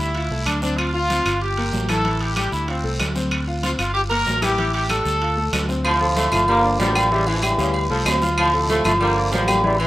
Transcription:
Already playing: horn section E4
0.00 fingered electric bass D2
0.14 grand piano F4 F5, high conga, high timbale, long guiro
0.30 fingered electric bass C2, grand piano A3 A4, high conga
0.46 fingered electric bass D2, horn section D4, high conga, high timbale, short guiro, claves
0.62 grand piano C4 C5, horn section D4, high conga, short guiro
0.77 horn section F4, high timbale, long guiro, claves
0.94 horn section F4, grand piano F4 F5, high conga
1.10 grand piano C4 C5, high conga, high timbale, short guiro
1.25 fingered electric bass G1, grand piano F4 F5, high conga, high timbale, short guiro, claves
1.41 horn section G4, high conga, long guiro
1.57 grand piano A#3 A#4, high conga, high timbale
1.73 fingered electric bass A1, high conga, low timbale, short guiro
1.89 grand piano E3 E4, horn section A4, high conga, high timbale, short guiro, claves
2.05 grand piano E3 E4, high conga, high timbale, long guiro
2.21 horn section G4, high conga, high timbale
2.36 grand piano G3 G4, horn section G4, high conga, high timbale, short guiro, claves
2.52 fingered electric bass D2, horn section E4, high conga, short guiro
2.68 horn section C4, grand piano F4 F5, high conga, high timbale, long guiro
2.84 fingered electric bass C2, grand piano A3 A4, high conga
3.00 fingered electric bass D2, high conga, high timbale, low timbale, short guiro, claves
3.15 grand piano C4 C5, high conga, short guiro
3.31 high conga, high timbale, long guiro, claves
3.47 grand piano F4 F5, high conga
3.63 grand piano C4 C5, horn section F4, high conga, high timbale, short guiro
3.79 fingered electric bass G1, grand piano F4 F5, horn section F4, high conga, high timbale, short guiro, claves
3.94 horn section G4, high conga, long guiro
4.10 grand piano A#3 A#4, horn section A#4, high conga, high timbale
4.26 fingered electric bass A1, high conga, low timbale, short guiro
4.42 grand piano E3 E4, horn section G4, high conga, high timbale, short guiro, claves
4.58 grand piano E3 E4, high conga, high timbale, long guiro
4.74 horn section G4, high conga, high timbale
4.89 grand piano G3 G4, horn section A4, high conga, high timbale, short guiro, claves
5.05 fingered electric bass D2, high conga, short guiro
5.21 grand piano F4 F5, high conga, high timbale, long guiro
5.37 grand piano A3 A4, high conga
5.53 fingered electric bass D2, high conga, high timbale, low timbale, short guiro, claves
5.69 grand piano C4 C5, high conga, short guiro
5.85 trombone section A2 C3 F3, saxophone section F3, high conga, low agogo, long guiro, claves
6.01 trombone section A2 C3 F3, grand piano A3 A4 A5, high conga
6.16 saxophone section A3, high conga, low timbale, low agogo, short guiro
6.32 fingered electric bass G1, grand piano F3 F4 F5, trombone section A3, high conga, low conga, low agogo, short guiro, claves
6.48 trombone section D3 F3 A#3, saxophone section G3, high conga, low agogo, long guiro
6.63 grand piano D4 D5 D6, high conga
6.79 fingered electric bass A1, trombone section D3 G3 A#3, saxophone section F3, high conga, low timbale, low agogo, short guiro
6.95 grand piano G3 G4 G5, high conga, low agogo, short guiro, claves
7.11 trombone section C#3 E3 G3, grand piano E3 E4 E5, long guiro
7.27 saxophone section E3, trombone section E3, high conga, low agogo
7.35 trombone section F3
7.42 trombone section G2 C#3 E3, grand piano G3 G4 G5, high conga, low timbale, low agogo, short guiro, claves
7.58 fingered electric bass D2, saxophone section C#3, grand piano G3 G4 F5, high conga, short guiro
7.74 high conga, low agogo, long guiro
7.90 fingered electric bass C2, saxophone section F3, grand piano A3 A4 A5, high conga
8.06 fingered electric bass D2, grand piano C4 C5 C6, high conga, low timbale, low agogo, short guiro, claves
8.22 grand piano F4 F5 F6, high conga, short guiro
8.37 trombone section A2 C3 F3, saxophone section F3, high conga, low agogo, long guiro, claves
8.53 trombone section A2 C3 F3, grand piano A3 A4 A5
8.69 saxophone section A3, high conga, low timbale, low agogo, short guiro
8.85 fingered electric bass G1, grand piano F3 F4 F5, trombone section A3, high conga, low conga, low agogo, short guiro, claves
9.00 trombone section D3 F3 A#3, saxophone section G3, high conga, low agogo, long guiro
9.16 grand piano D4 D5 D6, high conga
9.32 fingered electric bass A1, trombone section D3 G3 A#3, saxophone section F3, high conga, low timbale, low agogo, short guiro
9.48 grand piano G3 G4 G5, high conga, low agogo, short guiro, claves
9.64 trombone section C#3 E3 G3, grand piano E3 E4 E5, high conga, long guiro
9.79 trombone section G2 C#3 E3, saxophone section E3, high conga, low agogo

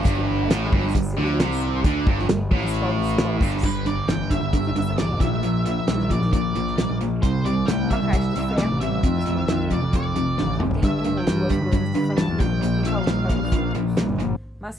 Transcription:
0.05 picked electric bass G1, overdriven electric guitar G2, kick, closed hi-hat
0.50 picked electric bass A1, overdriven electric guitar A2, snare, closed hi-hat
0.73 picked electric bass G1, overdriven electric guitar G2, kick
0.95 picked electric bass G1, overdriven electric guitar G2, kick, closed hi-hat
1.18 picked electric bass D2, overdriven electric guitar D3
1.40 picked electric bass C2, overdriven electric guitar C3, snare, closed hi-hat
1.84 picked electric bass D2, overdriven electric guitar D3, kick, closed hi-hat
2.07 picked electric bass G1, overdriven electric guitar G2, kick
2.19 snare
2.29 picked electric bass G1, overdriven electric guitar G2, snare, closed hi-hat
2.51 picked electric bass A1, overdriven electric guitar A2, kick
2.74 closed hi-hat
3.18 snare, closed hi-hat
3.41 picked electric bass G1, overdriven electric guitar G2, kick
3.63 picked electric bass G1, overdriven electric guitar G2 D3, lead electric guitar B4, kick, crash
3.86 overdriven electric guitar G2 D3, lead electric guitar D5, closed hi-hat
4.08 picked electric bass G1, overdriven electric guitar G2 E3, lead electric guitar G5, snare, closed hi-hat
4.30 overdriven electric guitar G2 D3, lead electric guitar E5, kick, closed hi-hat
4.41 picked electric bass G1
4.53 overdriven electric guitar G2 D3, kick, closed hi-hat
4.74 picked electric bass G1, overdriven electric guitar G2 D3, closed hi-hat
4.98 overdriven electric guitar G2 E3, lead electric guitar D5, snare, closed hi-hat
5.09 picked electric bass E1
5.20 picked electric bass A#1, overdriven electric guitar A#2 F3, lead electric guitar E5, kick, closed hi-hat
5.43 overdriven electric guitar A#2 F3, closed hi-hat
5.65 overdriven electric guitar A#2 F3, lead electric guitar E5, closed hi-hat
5.88 picked electric bass A#1, overdriven electric guitar A#2 G3, snare, closed hi-hat
5.99 snare
6.10 overdriven electric guitar A#2 F3, lead electric guitar D5, kick, closed hi-hat
6.21 picked electric bass A#1, snare
6.33 overdriven electric guitar A#2 F3, lead electric guitar D5, kick, closed hi-hat
6.55 picked electric bass A#1, overdriven electric guitar A#2 F3, closed hi-hat
6.67 snare
6.78 overdriven electric guitar A#2 G3, snare, closed hi-hat
6.90 picked electric bass A#1
7.01 overdriven electric guitar A#2 F3, closed hi-hat
7.22 picked electric bass C2, overdriven electric guitar C3 G3, lead electric guitar C5, kick, closed hi-hat
7.45 overdriven electric guitar C3 G3, lead electric guitar D5, closed hi-hat
7.66 picked electric bass C2, overdriven electric guitar C3 A3, lead electric guitar G5, snare, closed hi-hat
7.90 overdriven electric guitar C3 G3, lead electric guitar E5, kick, closed hi-hat
8.02 picked electric bass C2
8.13 overdriven electric guitar C3 G3, kick, closed hi-hat
8.36 picked electric bass C2, overdriven electric guitar C3 G3, closed hi-hat
8.58 overdriven electric guitar C3 A3, lead electric guitar D5, snare, closed hi-hat
8.71 picked electric bass A1
8.80 overdriven electric guitar C3 G3, lead electric guitar E5, closed hi-hat
9.03 overdriven electric guitar F2 C3, picked electric bass F2, kick, closed hi-hat
9.25 overdriven electric guitar F2 C3, closed hi-hat
9.48 overdriven electric guitar F2 D3, picked electric bass F2, snare, closed hi-hat
9.70 overdriven electric guitar F2 C3, lead electric guitar D5, kick, closed hi-hat
9.83 picked electric bass F2
9.93 overdriven electric guitar F2 C3, lead electric guitar D5, kick, closed hi-hat
10.15 overdriven electric guitar F2 C3, picked electric bass F2, closed hi-hat
10.38 picked electric bass A1, overdriven electric guitar F2 D3, snare
10.60 picked electric bass G1, overdriven electric guitar F2 C3, mid tom
10.71 floor tom
10.83 picked electric bass G2, overdriven electric guitar G2 D3, lead electric guitar E5, kick, closed hi-hat
11.04 overdriven electric guitar G2 D3, closed hi-hat
11.17 lead electric guitar G5
11.27 overdriven electric guitar G2 E3, picked electric bass G2, snare, closed hi-hat
11.49 overdriven electric guitar G2 D3, lead electric guitar B5, kick, closed hi-hat
11.62 picked electric bass G2
11.72 overdriven electric guitar G2 D3, lead electric guitar B5, kick, closed hi-hat
11.95 overdriven electric guitar G2 D3, picked electric bass G2, closed hi-hat
12.17 overdriven electric guitar G2 E3, lead electric guitar A5, snare, closed hi-hat
12.29 picked electric bass E2
12.40 picked electric bass A#1, overdriven electric guitar A#2 F3, lead electric guitar G5, kick, closed hi-hat
12.63 overdriven electric guitar A#2 F3, closed hi-hat
12.85 overdriven electric guitar A#2 F3, lead electric guitar F5, closed hi-hat
13.07 picked electric bass A#1, overdriven electric guitar A#2 G3, snare, closed hi-hat
13.29 overdriven electric guitar A#2 F3, kick, closed hi-hat
13.42 picked electric bass A#1
13.52 overdriven electric guitar A#2 F3, kick, closed hi-hat
13.75 picked electric bass A#1, overdriven electric guitar A#2 F3, closed hi-hat
13.97 overdriven electric guitar A#2 G3, snare, closed hi-hat
14.09 picked electric bass G1
14.20 overdriven electric guitar A#2 F3, closed hi-hat

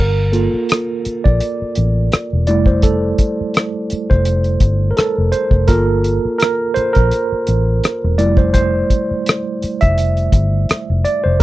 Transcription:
Already playing: fingered electric bass G1, tine electric piano A#4
0.32 tine electric piano A#3 F4 A4, closed hi-hat
0.54 muted fingered electric bass stroke
0.69 cross-stick, closed hi-hat
1.05 muted fingered electric bass stroke, closed hi-hat
1.24 fingered electric bass A#1, tine electric piano D5, kick
1.40 closed hi-hat
1.62 muted fingered electric bass stroke
1.75 fingered electric bass A1, closed hi-hat
2.12 muted fingered electric bass stroke, cross-stick, closed hi-hat
2.33 fingered electric bass E1
2.47 fingered electric bass F1, tine electric piano G3 A3 E4 D5, closed hi-hat
2.66 tine electric piano C5, kick
2.82 tine electric piano A4, kick, closed hi-hat
3.18 kick, closed hi-hat
3.41 muted fingered electric bass stroke
3.54 cross-stick, closed hi-hat
3.90 muted fingered electric bass stroke, closed hi-hat
4.10 fingered electric bass F1, tine electric piano C5, kick
4.25 closed hi-hat
4.44 closed hi-hat
4.60 fingered electric bass G1, kick, closed hi-hat
4.91 tine electric piano A#4
4.97 tine electric piano A4, muted fingered electric bass stroke, cross-stick, closed hi-hat
5.18 fingered electric bass F1
5.32 tine electric piano C5, closed hi-hat
5.51 fingered electric bass F1, kick
5.67 fingered electric bass G1, tine electric piano A#3 F4 A4 A#4, kick, closed hi-hat
6.04 closed hi-hat
6.25 muted fingered electric bass stroke
6.38 tine electric piano A#4, closed hi-hat
6.42 cross-stick
6.74 tine electric piano C5, muted fingered electric bass stroke, closed hi-hat
6.93 tine electric piano A#4, kick, closed hi-hat
6.97 fingered electric bass A#1
7.11 closed hi-hat
7.32 muted fingered electric bass stroke
7.47 fingered electric bass A1, closed hi-hat
7.84 cross-stick, closed hi-hat
8.04 fingered electric bass E1
8.18 fingered electric bass F1, tine electric piano G3 A3 E4 D5, closed hi-hat
8.37 tine electric piano C5, kick
8.54 tine electric piano C5, kick, closed hi-hat
8.90 kick, closed hi-hat
9.11 muted fingered electric bass stroke
9.26 cross-stick, closed hi-hat
9.62 muted fingered electric bass stroke, closed hi-hat
9.81 fingered electric bass F1, tine electric piano E5, kick, closed hi-hat
9.98 closed hi-hat
10.17 closed hi-hat
10.32 fingered electric bass G1, kick, closed hi-hat
10.69 muted fingered electric bass stroke, cross-stick, closed hi-hat
10.90 fingered electric bass F1
11.05 tine electric piano D5, closed hi-hat
11.24 fingered electric bass F1, tine electric piano C5

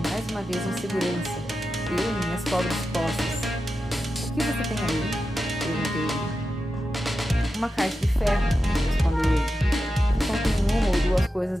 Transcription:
Already playing: tonewheel organ A#2 G#3 C#4
0.04 snare, open hi-hat
0.17 ride
0.29 kick, ride
0.53 overdriven electric guitar A#3, ride
0.66 overdriven electric guitar A#3
0.77 kick, ride
0.90 overdriven electric guitar G#3, ride
1.01 overdriven electric guitar A#4, snare, ride
1.14 overdriven electric guitar D#4
1.25 overdriven electric guitar G#4, kick, ride
1.49 overdriven electric guitar D#4, kick, ride
1.62 ride
1.74 ride
1.87 overdriven electric guitar G#3, kick
1.98 snare, ride
2.22 kick, ride
2.46 snare, open hi-hat
2.59 overdriven electric guitar A#3, snare
2.70 overdriven electric guitar G#3, snare, open hi-hat
2.83 ride
2.95 overdriven electric guitar C#4, ride
3.08 snare
3.19 overdriven electric guitar D#4, snare, ride
3.43 overdriven electric guitar A#3, snare, ride
3.67 ride
3.91 snare, open hi-hat
4.04 ride
4.16 open hi-hat
4.40 overdriven electric guitar A#3, snare, open hi-hat
4.53 overdriven electric guitar A#3
4.64 ride
4.77 overdriven electric guitar G#3, ride
4.88 overdriven electric guitar A#4, snare, ride
5.01 overdriven electric guitar D#4
5.12 overdriven electric guitar G#4, ride
5.37 overdriven electric guitar D#4, snare, ride
5.50 ride
5.61 snare, ride
5.74 overdriven electric guitar G#3
5.85 snare, ride
6.09 snare, ride
6.95 snare
7.06 snare
7.19 snare
7.30 detuned saw bass A#1, overdriven electric guitar A#3, kick, ride
7.43 snare
7.54 ride
7.78 snare, open hi-hat
7.91 ride
8.03 kick, ride
8.16 detuned saw bass F1
8.27 detuned saw bass F1, overdriven electric guitar A#3, muted trumpet G#4, ride
8.40 overdriven electric guitar A#3, muted trumpet G#4
8.51 kick, ride
8.64 overdriven electric guitar G#3, ride
8.75 overdriven electric guitar A#4, snare, ride
8.88 overdriven electric guitar D#4
8.99 detuned saw bass C#2, overdriven electric guitar G#4, kick, ride
9.12 muted trumpet A#4
9.24 detuned saw bass A#1, overdriven electric guitar D#4, kick, ride
9.37 ride
9.48 ride
9.61 overdriven electric guitar G#3, kick
9.72 snare, ride
9.96 kick, ride
10.09 detuned saw bass F1
10.21 snare, open hi-hat
10.34 overdriven electric guitar A#3, snare
10.45 detuned saw bass F1, overdriven electric guitar G#3, snare, open hi-hat
10.58 ride
10.69 overdriven electric guitar C#4, ride
10.82 snare
10.93 overdriven electric guitar D#4, snare, ride
11.17 detuned saw bass A#1, overdriven electric guitar A#3, kick, ride

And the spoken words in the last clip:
mais uma vez em segurança, eu e minhas pobres posses. O que você tem aí? perguntei-lhe. Uma caixa de ferro, respondeu ele que contém uma ou duas coisas